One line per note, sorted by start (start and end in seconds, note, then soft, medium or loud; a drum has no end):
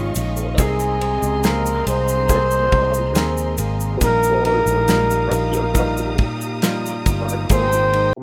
0.00 0.12 G#1 medium
0.00 0.58 C#3 medium
0.00 0.15 G#3 medium
0.00 3.98 G#3 medium
0.00 0.61 C#4 medium
0.00 0.16 D#4 medium
0.00 0.61 D#4 medium
0.00 0.13 F4 medium
0.00 0.15 F4 medium
0.00 0.60 F4 medium
0.00 0.60 G4 medium
0.00 3.97 D#5 medium
0.00 0.55 F5 medium
0.00 0.55 C#6 medium
0.15 0.56 A#1 medium
0.15 1.43 G#3 medium
0.15 1.01 D#4 medium
0.15 0.68 F4 medium
0.15 ride medium
0.15 shaker medium
0.37 shaker soft
0.58 1.19 C2 loud
0.58 4.01 C3 medium
0.58 1.83 C3 medium
0.58 1.40 A#3 medium
0.58 1.40 C4 medium
0.58 1.40 G#4 medium
0.58 1.48 G#4 medium
0.58 3.98 A#5 medium
0.58 3.98 C6 medium
0.58 kick loud
0.58 ride medium
0.58 shaker medium
0.80 shaker soft
1.01 1.86 C4 medium
1.01 ride medium
1.22 1.83 C#2 medium
1.22 shaker soft
1.43 2.25 A#3 medium
1.43 1.86 A#3 medium
1.43 2.25 C4 medium
1.43 2.26 G#4 medium
1.43 1.88 A#4 medium
1.43 snare loud
1.43 ride medium
1.43 shaker medium
1.66 shaker soft
1.87 2.68 C2 loud
1.87 3.58 A#3 medium
1.87 2.28 C4 medium
1.87 3.14 G#4 medium
1.87 3.55 C5 loud
1.87 ride medium
1.87 shaker soft
2.08 shaker soft
2.29 3.11 A#3 medium
2.29 3.58 C4 medium
2.29 3.11 C4 medium
2.29 3.11 G#4 medium
2.29 kick medium
2.29 ride medium
2.29 shaker medium
2.51 shaker soft
2.72 3.15 C2 medium
2.72 kick medium
2.72 ride medium
2.94 shaker soft
3.15 3.55 D#2 medium
3.15 3.97 A#3 medium
3.15 3.98 C4 medium
3.15 3.58 G#4 medium
3.15 3.98 A#4 medium
3.15 snare loud
3.15 ride medium
3.15 shaker medium
3.38 shaker soft
3.58 3.98 G#1 medium
3.58 4.88 A#3 medium
3.58 4.10 C4 medium
3.58 4.11 G#4 medium
3.58 ride medium
3.58 shaker medium
3.80 shaker soft
4.01 4.62 A#1 loud
4.01 7.50 A#2 medium
4.01 5.28 A#2 medium
4.01 4.84 G3 medium
4.01 4.84 D#4 medium
4.01 4.84 F4 medium
4.01 7.47 G4 medium
4.01 4.42 A#4 loud
4.01 7.47 F5 medium
4.01 8.13 A#5 medium
4.01 8.13 D#6 medium
4.01 kick medium
4.01 ride medium
4.01 shaker medium
4.23 shaker soft
4.45 5.32 D#4 medium
4.45 6.16 A#4 loud
4.45 ride medium
4.66 5.27 A#1 medium
4.66 shaker soft
4.88 5.71 G3 medium
4.88 5.31 A#3 medium
4.88 5.71 D#4 medium
4.88 5.71 F4 medium
4.88 snare loud
4.88 ride medium
4.88 shaker medium
5.11 shaker soft
5.31 6.20 A#1 loud
5.31 7.06 A#3 medium
5.31 5.75 D#4 medium
5.31 6.61 F4 medium
5.31 ride medium
5.31 shaker soft
5.53 shaker soft
5.75 6.58 G3 medium
5.75 7.07 D#4 medium
5.75 6.59 D#4 medium
5.75 6.59 F4 medium
5.75 kick medium
5.75 ride medium
5.75 shaker medium
5.97 shaker soft
6.18 7.03 A#2 medium
6.18 kick medium
6.18 ride medium
6.41 shaker soft
6.62 7.46 G3 medium
6.62 7.46 D#4 medium
6.62 7.06 F4 medium
6.62 7.46 F4 medium
6.62 snare loud
6.62 ride medium
6.62 shaker medium
6.86 shaker soft
7.06 7.47 G1 medium
7.06 8.13 A#3 medium
7.06 7.94 D#4 medium
7.06 7.60 F4 medium
7.06 kick medium
7.06 ride medium
7.06 shaker medium
7.29 shaker soft
7.49 8.13 G#1 loud
7.49 8.13 G#2 medium
7.49 8.13 G#3 medium
7.49 8.13 A#3 medium
7.49 8.13 C4 medium
7.49 8.13 G#4 medium
7.49 8.13 A#4 medium
7.49 8.13 C5 medium
7.49 8.13 C5 loud
7.49 8.13 G5 medium
7.49 kick medium
7.49 ride medium
7.49 shaker medium
7.72 shaker soft
7.93 8.13 D#4 medium
7.93 ride medium